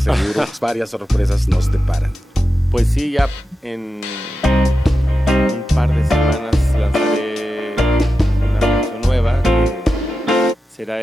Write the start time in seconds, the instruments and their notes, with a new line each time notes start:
Already playing: fingered electric bass C2
0.26 open hi-hat
0.47 closed hi-hat
0.68 closed hi-hat
1.10 fingered electric bass A#1, cross-stick, closed hi-hat
1.31 closed hi-hat
1.52 fingered electric bass G1, kick, cross-stick, closed hi-hat
1.94 closed hi-hat
2.15 closed hi-hat
2.36 fingered electric bass F1, closed hi-hat
2.77 fingered electric bass A1, closed hi-hat
2.98 closed hi-hat
3.19 kick, crash
4.02 crash
4.44 fingered electric bass C2, clean electric guitar G3 C4 D#4, grand piano D#4 G4 C5, closed hi-hat
4.65 closed hi-hat
4.86 fingered electric bass C2, kick, snare, closed hi-hat
5.27 clean electric guitar G3 C4 D#4, grand piano D#4 G4 C5, closed hi-hat
5.49 closed hi-hat
5.69 fingered electric bass D2, closed hi-hat
6.10 fingered electric bass D2, clean electric guitar A3 D4 F4, grand piano F4 A4 D5, closed hi-hat
6.32 closed hi-hat
6.53 fingered electric bass C2, kick, snare, closed hi-hat
6.74 grand piano A4 D5
6.94 clean electric guitar A3 D4 F4, grand piano F4 A4 D5, open hi-hat
7.16 closed hi-hat
7.36 closed hi-hat
7.77 fingered electric bass A#1, clean electric guitar A#3 D4 F4, grand piano F4 A#4 D5, closed hi-hat
8.00 snare, closed hi-hat
8.20 fingered electric bass G1, kick, snare, closed hi-hat
8.61 clean electric guitar A#3 D4 F4, grand piano F4 A#4 D5, closed hi-hat
8.83 grand piano A#4 D5, closed hi-hat
9.03 fingered electric bass F1, closed hi-hat
9.44 fingered electric bass A1, clean electric guitar A3 C4 F4, grand piano F4 A4 C5, closed hi-hat
9.66 closed hi-hat
9.86 kick, snare, closed hi-hat
10.27 clean electric guitar A3 C4 F4, grand piano F4 A4 C5, open hi-hat
10.49 closed hi-hat